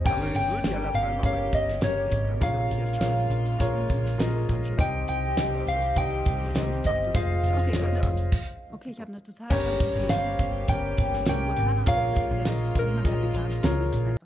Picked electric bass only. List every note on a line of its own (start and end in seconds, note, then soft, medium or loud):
0.06 0.30 G1 loud
0.35 0.59 G1 loud
0.64 0.89 G1 medium
0.94 1.18 G1 medium
1.23 1.48 G1 medium
1.53 1.77 G1 medium
1.82 2.06 G1 medium
2.12 2.36 G#1 medium
2.42 2.66 A#1 loud
2.71 2.96 A#1 medium
3.01 3.25 A#1 medium
3.30 3.54 A#1 medium
3.60 3.84 A#1 medium
3.90 4.14 A#1 medium
4.19 4.43 A#1 medium
4.49 4.73 A#1 medium
4.79 5.03 C2 loud
5.09 5.33 C2 medium
5.37 5.61 C2 medium
5.67 5.91 C2 medium
5.96 6.21 C2 loud
6.27 6.51 C2 loud
6.55 6.80 C2 medium
6.85 7.09 G1 medium
7.15 7.39 F1 loud
7.44 7.68 F1 loud
7.73 7.97 F1 loud
8.03 8.27 F1 medium
9.50 9.75 G1 loud
9.95 10.07 G1 medium
10.10 10.34 G1 loud
10.40 10.64 G1 medium
10.69 10.93 G1 loud
10.98 11.22 G1 loud
11.28 11.52 C2 medium
11.57 11.82 G#1 medium
11.87 12.11 A#1 loud
12.31 12.43 A#1 loud
12.46 12.70 A#1 medium
12.75 12.99 A#1 medium
13.05 13.29 A#1 loud
13.34 13.58 A#1 medium
13.64 13.88 C#2 medium
13.93 14.17 A#1 medium